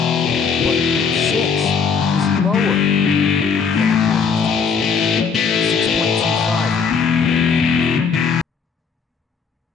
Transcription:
0.00 0.26 B2 medium
0.00 0.27 E3 medium
0.25 0.60 E2 medium
0.25 0.46 B2 medium
0.25 0.43 E3 medium
0.44 0.61 B2 medium
0.44 0.62 E3 medium
0.61 0.96 E2 medium
0.61 0.80 B2 medium
0.61 0.77 E3 medium
0.79 0.97 B2 medium
0.79 0.98 E3 medium
0.97 1.30 E2 medium
0.97 1.14 B2 medium
0.97 1.12 E3 medium
1.13 1.31 B2 medium
1.13 1.30 E3 medium
1.31 1.63 G2 medium
1.31 1.65 D3 medium
1.31 1.66 G3 medium
1.64 2.00 G2 medium
1.64 2.01 D3 medium
1.64 2.02 G3 medium
2.01 2.35 G2 medium
2.01 2.21 D3 medium
2.01 2.19 G3 medium
2.20 2.36 D3 medium
2.20 2.37 G3 medium
2.37 muted distorted electric guitar stroke soft
2.54 3.05 D3 medium
2.54 3.06 G3 medium
3.05 3.39 G2 medium
3.05 3.25 D3 medium
3.05 3.22 G3 medium
3.23 3.40 D3 medium
3.23 3.42 G3 medium
3.40 3.74 G2 medium
3.40 3.59 D3 medium
3.40 3.56 G3 medium
3.58 3.74 D3 medium
3.58 3.74 G3 medium
3.75 4.10 A2 medium
3.75 3.95 E3 medium
3.75 3.92 A3 medium
3.93 4.12 E3 medium
3.93 4.13 A3 medium
4.11 4.44 A2 medium
4.11 4.47 E3 medium
4.11 4.47 A3 medium
4.45 4.80 A2 medium
4.45 4.82 E3 medium
4.45 4.83 A3 medium
4.81 5.17 A2 medium
4.81 5.01 E3 medium
4.81 4.98 A3 medium
4.99 5.18 E3 medium
4.99 5.18 A3 medium
5.18 muted distorted electric guitar stroke soft
5.35 5.88 E3 medium
5.35 5.88 A3 medium
5.86 6.19 A2 medium
5.86 6.06 E3 medium
5.86 6.02 A3 medium
6.04 6.21 E3 medium
6.04 6.22 A3 medium
6.20 6.54 A2 medium
6.20 6.40 E3 medium
6.20 6.37 A3 medium
6.38 6.56 E3 medium
6.38 6.56 A3 medium
6.55 6.89 A2 medium
6.55 6.75 E3 medium
6.55 6.72 A3 medium
6.73 6.92 E3 medium
6.73 6.90 A3 medium
6.90 7.24 E2 medium
6.90 7.25 B2 medium
6.90 7.28 E3 medium
7.25 7.59 E2 medium
7.25 7.60 B2 medium
7.25 7.62 E3 medium
7.60 7.96 E2 medium
7.60 7.80 B2 medium
7.60 7.78 E3 medium
7.78 7.95 B2 medium
7.78 7.96 E3 medium
7.96 muted distorted electric guitar stroke soft
8.13 8.41 B2 medium
8.13 8.41 E3 medium

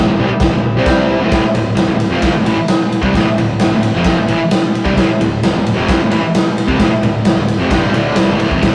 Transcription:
0.08 0.17 D1 medium
0.08 0.18 D2 medium
0.08 0.18 A2 medium
0.18 0.28 C2 loud
0.18 0.29 C3 loud
0.18 0.29 G3 loud
0.29 muted fingered electric bass stroke soft
0.29 muted distorted electric guitar stroke medium
0.40 0.51 D1 medium
0.40 0.52 D2 medium
0.40 0.52 A2 medium
0.40 kick loud
0.40 snare loud
0.40 crash medium
0.51 0.73 D1 medium
0.51 0.71 D2 medium
0.51 0.71 A2 medium
0.75 1.17 C2 loud
0.75 1.20 C3 medium
0.75 1.21 G3 loud
0.75 1.21 C4 loud
0.86 kick loud
0.86 snare loud
0.86 crash medium
1.19 1.30 D1 loud
1.19 1.30 D2 medium
1.19 1.32 A2 loud
1.32 1.42 D1 medium
1.32 1.42 D2 medium
1.32 1.43 A2 medium
1.32 kick medium
1.32 snare loud
1.32 ride medium
1.43 muted fingered electric bass stroke soft
1.43 muted distorted electric guitar stroke medium
1.55 1.76 D1 medium
1.55 1.73 D2 medium
1.55 1.73 A2 medium
1.55 ride medium
1.75 1.88 D1 medium
1.75 1.87 D2 medium
1.75 1.87 A2 medium
1.75 snare loud
1.75 ride medium
1.88 2.10 D1 medium
1.88 2.06 D2 medium
1.88 2.07 A2 medium
2.00 ride medium
2.10 2.33 F1 medium
2.10 2.33 F2 medium
2.10 2.33 C3 medium
2.10 2.34 F3 loud
2.22 kick loud
2.22 snare loud
2.22 ride loud
2.33 2.45 D1 medium
2.33 2.45 D2 medium
2.33 2.45 A2 medium
2.46 2.57 A1 medium
2.46 2.57 A2 medium
2.46 2.57 E3 loud
2.46 ride medium
2.57 muted distorted electric guitar stroke medium
2.57 muted fingered electric bass stroke soft
2.68 snare loud
2.68 ride loud
2.92 ride medium
3.02 3.14 C2 loud
3.02 3.13 C3 medium
3.02 3.14 G3 medium
3.02 kick medium
3.14 3.25 D1 medium
3.14 3.25 D2 medium
3.14 3.25 A2 medium
3.14 kick medium
3.14 snare loud
3.14 ride medium
3.26 muted fingered electric bass stroke soft
3.26 muted distorted electric guitar stroke soft
3.36 3.58 D1 medium
3.36 3.56 D2 medium
3.36 3.56 A2 medium
3.36 ride medium
3.59 3.70 D1 medium
3.59 3.70 D2 medium
3.59 3.71 A2 medium
3.59 snare loud
3.59 ride medium
3.71 3.93 D1 medium
3.71 3.90 D2 medium
3.71 3.90 A2 medium
3.83 ride medium
3.94 4.15 F1 medium
3.94 4.15 F2 medium
3.94 4.16 C3 loud
3.94 4.17 F3 loud
4.04 kick loud
4.04 snare loud
4.04 ride medium
4.16 4.28 D1 medium
4.16 4.27 D2 medium
4.16 4.26 A2 medium
4.27 4.39 A1 medium
4.27 4.37 A2 medium
4.27 4.39 E3 medium
4.27 ride medium
4.38 muted distorted electric guitar stroke medium
4.38 muted fingered electric bass stroke soft
4.51 snare loud
4.51 ride loud
4.75 ride medium
4.84 4.97 C2 loud
4.84 4.95 C3 medium
4.84 4.96 G3 loud
4.84 kick medium
4.96 5.08 D1 loud
4.96 5.07 D2 medium
4.96 5.08 A2 loud
4.96 kick medium
4.96 snare loud
4.96 ride medium
5.08 muted distorted electric guitar stroke medium
5.08 muted fingered electric bass stroke soft
5.20 5.42 D1 medium
5.20 5.38 D2 medium
5.20 5.39 A2 medium
5.20 ride medium
5.43 5.55 D1 medium
5.43 5.53 D2 medium
5.43 5.53 A2 medium
5.43 snare loud
5.43 ride medium
5.54 5.76 D1 medium
5.54 5.73 D2 medium
5.54 5.73 A2 medium
5.66 ride medium
5.74 5.99 F1 medium
5.74 5.98 F2 medium
5.74 5.99 C3 medium
5.74 5.99 F3 loud
5.89 kick loud
5.89 snare loud
5.89 ride loud
6.00 6.11 D1 medium
6.00 6.10 D2 medium
6.00 6.09 A2 medium
6.11 6.23 A1 medium
6.11 6.22 A2 medium
6.11 6.23 E3 medium
6.11 ride medium
6.22 muted distorted electric guitar stroke medium
6.22 muted fingered electric bass stroke soft
6.35 snare loud
6.35 ride loud
6.58 ride medium
6.67 6.79 C2 medium
6.67 6.77 C3 medium
6.67 6.79 G3 loud
6.67 kick medium
6.77 6.91 D1 medium
6.77 6.89 D2 medium
6.77 6.90 A2 loud
6.77 kick medium
6.77 snare loud
6.77 ride medium
6.90 muted distorted electric guitar stroke medium
6.90 muted fingered electric bass stroke soft
7.02 7.24 D1 medium
7.02 7.21 D2 medium
7.02 7.21 A2 medium
7.02 ride medium
7.25 7.36 D1 medium
7.25 7.36 D2 medium
7.25 7.35 A2 medium
7.25 snare loud
7.25 ride loud
7.37 7.58 D1 medium
7.37 7.56 D2 medium
7.37 7.55 A2 medium
7.48 ride medium
7.58 7.70 F1 medium
7.58 7.70 F2 medium
7.58 7.71 C3 loud
7.71 7.93 G1 medium
7.71 7.92 G2 medium
7.71 7.93 D3 medium
7.71 7.94 G3 loud
7.71 kick loud
7.71 snare loud
7.71 ride medium
7.93 8.16 D1 medium
7.93 8.16 D2 medium
7.93 8.17 A2 medium
7.93 8.17 D3 loud
7.93 ride medium
8.16 8.28 C2 medium
8.16 8.28 C3 medium
8.16 8.28 G3 loud
8.16 snare loud
8.16 ride loud
8.29 8.40 G1 medium
8.29 8.40 G2 medium
8.29 8.40 D3 medium
8.40 8.51 D1 medium
8.40 8.50 D2 loud
8.40 8.52 A2 loud
8.40 ride medium
8.51 8.62 F1 medium
8.51 8.62 F2 medium
8.51 8.63 C3 medium
8.51 kick medium
8.63 8.74 D1 loud
8.63 8.74 D2 medium
8.63 8.74 A2 loud
8.63 kick medium
8.63 snare loud
8.63 ride medium

